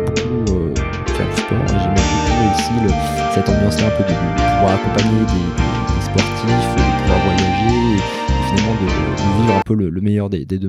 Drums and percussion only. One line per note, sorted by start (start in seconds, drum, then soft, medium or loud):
0.16 snare loud
0.16 closed hi-hat medium
0.47 kick medium
0.47 closed hi-hat medium
0.76 kick medium
0.76 closed hi-hat medium
0.93 snare soft
1.08 kick medium
1.08 closed hi-hat medium
1.37 snare loud
1.37 closed hi-hat medium
1.68 kick medium
1.68 closed hi-hat medium
1.96 kick loud
1.96 crash loud
1.96 ride medium
1.96 tambourine soft
2.26 kick loud
2.26 ride medium
2.26 tambourine soft
2.57 snare loud
2.57 ride medium
2.57 tambourine medium
2.88 kick loud
2.88 ride medium
2.88 tambourine soft
3.18 ride medium
3.18 tambourine soft
3.34 snare soft
3.47 kick medium
3.47 ride medium
3.47 tambourine soft
3.76 snare loud
3.76 ride medium
3.76 tambourine medium
4.08 ride medium
4.08 tambourine soft
4.38 kick loud
4.38 ride medium
4.38 tambourine soft
4.68 ride medium
4.68 tambourine soft
4.98 snare loud
4.98 ride medium
4.98 tambourine medium
5.28 kick loud
5.28 ride medium
5.28 tambourine soft
5.58 kick loud
5.58 ride medium
5.75 snare soft
5.87 kick loud
5.87 ride medium
5.87 tambourine medium
6.18 snare loud
6.18 ride medium
6.18 tambourine medium
6.47 ride medium
6.47 tambourine soft
6.78 kick loud
6.78 ride medium
6.78 tambourine soft
7.07 kick loud
7.07 ride medium
7.38 snare loud
7.38 ride medium
7.38 tambourine medium
7.69 kick medium
7.69 ride medium
7.69 tambourine medium
7.98 ride medium
8.14 snare soft
8.28 kick loud
8.28 ride medium
8.28 tambourine medium
8.57 snare loud
8.57 ride medium
8.57 tambourine medium
8.88 kick loud
8.88 ride medium
8.88 tambourine soft
9.17 ride medium
9.17 tambourine medium
9.47 ride medium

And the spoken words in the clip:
beaucoup euh, faire du sport et j'aimais beaucoup aussi le, cette ambiance-là un peu de, de, de pouvoir accompagner des, des, des, sportifs, de pouvoir voyager et, et finalement de, de, vivre un peu le, le meilleur des, des, deux